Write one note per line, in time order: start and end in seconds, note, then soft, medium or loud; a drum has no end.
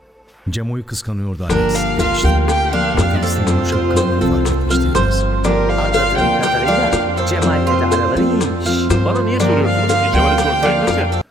1.49 2.20 G1 medium
1.49 2.23 D3 medium
1.49 2.24 F3 medium
1.49 2.23 A#3 medium
1.49 1.98 D4 medium
1.49 2.23 D4 medium
1.49 2.22 G4 medium
1.49 1.77 A#4 medium
1.49 high bongo medium
1.49 maracas medium
1.75 2.00 F5 medium
1.75 high bongo soft
1.75 maracas medium
1.99 2.47 F4 medium
1.99 2.23 F5 medium
1.99 high bongo medium
1.99 maracas medium
2.23 2.94 D2 medium
2.23 2.47 F3 medium
2.23 2.47 A#3 medium
2.23 2.47 D4 medium
2.23 2.47 G4 medium
2.23 2.36 G5 medium
2.23 high bongo soft
2.23 maracas soft
2.48 2.73 G4 medium
2.48 2.72 G5 medium
2.48 muted nylon-string guitar stroke medium
2.48 high bongo medium
2.48 maracas medium
2.73 2.96 F3 soft
2.73 2.97 A#3 medium
2.73 3.21 D4 medium
2.73 2.97 D4 medium
2.73 2.97 G4 medium
2.73 2.97 F5 medium
2.73 high bongo soft
2.97 4.15 F2 medium
2.97 3.45 F3 medium
2.97 3.46 A#3 medium
2.97 3.47 D4 medium
2.97 3.47 G4 medium
2.97 3.18 F5 medium
2.97 high bongo medium
2.97 low bongo medium
2.97 maracas medium
3.17 3.25 D5 medium
3.23 3.70 A4 medium
3.23 4.22 C5 medium
3.23 maracas soft
3.46 4.20 C3 medium
3.46 4.21 F3 medium
3.46 4.20 A3 medium
3.46 4.20 C4 medium
3.46 4.20 F4 medium
3.46 high bongo medium
3.46 maracas medium
3.72 3.96 F4 medium
3.72 high bongo soft
3.96 4.20 C5 medium
3.96 high bongo medium
3.96 maracas medium
4.21 4.91 C2 medium
4.21 4.45 F3 medium
4.21 4.45 A3 medium
4.21 4.45 C4 medium
4.21 4.45 F4 medium
4.21 4.69 A4 medium
4.21 high bongo soft
4.21 maracas soft
4.45 muted nylon-string guitar stroke medium
4.45 high bongo medium
4.45 maracas medium
4.70 4.94 F3 medium
4.70 4.94 A3 medium
4.70 4.94 C4 medium
4.70 4.94 F4 medium
4.70 4.94 F5 medium
4.70 high bongo soft
4.70 maracas medium
4.95 6.12 G1 medium
4.95 5.43 F3 soft
4.95 5.44 A3 medium
4.95 5.44 F4 medium
4.95 5.43 C5 medium
4.95 high bongo medium
4.95 low bongo medium
4.95 maracas medium
5.20 maracas soft
5.44 6.17 D3 medium
5.44 6.19 F3 medium
5.44 6.18 A#3 medium
5.44 5.92 D4 medium
5.44 6.18 D4 medium
5.44 6.17 G4 medium
5.44 5.71 A#4 medium
5.44 high bongo medium
5.44 maracas medium
5.69 5.92 F5 loud
5.69 high bongo soft
5.93 6.42 F4 medium
5.93 6.16 F5 loud
5.93 high bongo medium
5.93 maracas medium
6.18 6.88 D2 medium
6.18 6.42 F3 medium
6.18 6.43 A#3 medium
6.18 6.43 D4 medium
6.18 6.42 G4 medium
6.18 6.41 G5 medium
6.18 high bongo soft
6.18 maracas soft
6.42 6.67 G4 medium
6.42 6.65 G5 loud
6.42 muted nylon-string guitar stroke medium
6.42 high bongo medium
6.42 maracas medium
6.66 6.91 F3 medium
6.66 6.92 A#3 medium
6.66 7.16 D4 medium
6.66 6.92 D4 medium
6.66 6.92 G4 medium
6.66 6.90 F5 medium
6.66 high bongo soft
6.91 8.09 F2 medium
6.91 7.41 F3 medium
6.91 7.41 A#3 medium
6.91 7.41 D4 medium
6.91 7.42 G4 medium
6.91 7.02 F5 medium
6.91 high bongo medium
6.91 low bongo medium
6.91 maracas medium
7.16 7.65 A4 medium
7.16 8.11 C5 medium
7.16 maracas soft
7.42 8.15 C3 medium
7.42 8.17 F3 medium
7.42 8.15 A3 medium
7.42 8.15 C4 medium
7.42 8.16 F4 medium
7.42 high bongo medium
7.42 maracas medium
7.67 7.91 F4 medium
7.67 high bongo soft
7.92 8.15 C5 medium
7.92 high bongo medium
7.92 maracas medium
8.15 8.86 F2 medium
8.15 8.40 F3 medium
8.15 8.40 A3 medium
8.15 8.40 C4 medium
8.15 8.40 F4 medium
8.15 8.64 A4 medium
8.15 high bongo soft
8.15 maracas soft
8.41 muted nylon-string guitar stroke medium
8.41 high bongo medium
8.41 maracas medium
8.65 8.89 F3 medium
8.65 8.89 A3 medium
8.65 8.89 C4 medium
8.65 8.89 F4 medium
8.65 8.90 F5 medium
8.65 high bongo soft
8.65 maracas medium
8.90 10.07 G2 medium
8.90 9.38 F3 medium
8.90 9.39 A3 soft
8.90 9.39 C4 medium
8.90 9.39 F4 medium
8.90 9.38 C5 medium
8.90 high bongo medium
8.90 low bongo medium
8.90 maracas medium
9.15 maracas soft
9.39 10.13 D3 medium
9.39 10.14 F3 medium
9.39 10.13 A#3 medium
9.39 9.87 D4 medium
9.39 10.13 D4 medium
9.39 10.12 G4 medium
9.39 9.63 A#4 medium
9.39 high bongo medium
9.39 maracas medium
9.65 9.88 F5 medium
9.65 high bongo soft
9.89 10.37 F4 medium
9.89 10.13 F5 loud
9.89 high bongo medium
9.89 maracas medium
10.13 10.83 D2 loud
10.13 10.38 F3 soft
10.13 10.38 A#3 medium
10.13 10.37 D4 medium
10.13 10.37 G4 medium
10.13 10.38 G5 loud
10.13 high bongo soft
10.13 maracas soft
10.38 10.62 G4 medium
10.38 10.67 G5 medium
10.38 muted nylon-string guitar stroke medium
10.38 high bongo medium
10.38 maracas medium
10.63 10.86 F3 soft
10.63 10.87 A#3 medium
10.63 11.11 D4 medium
10.63 10.87 D4 medium
10.63 10.86 G4 medium
10.63 10.89 F5 medium
10.63 high bongo soft
10.87 11.22 F2 medium
10.87 11.22 F3 soft
10.87 11.22 A#3 medium
10.87 11.22 D4 medium
10.87 11.22 G4 medium
10.87 11.00 F5 medium
10.87 high bongo medium
10.87 low bongo medium
10.87 maracas medium
11.12 11.22 A4 medium
11.12 11.22 C5 medium
11.12 maracas soft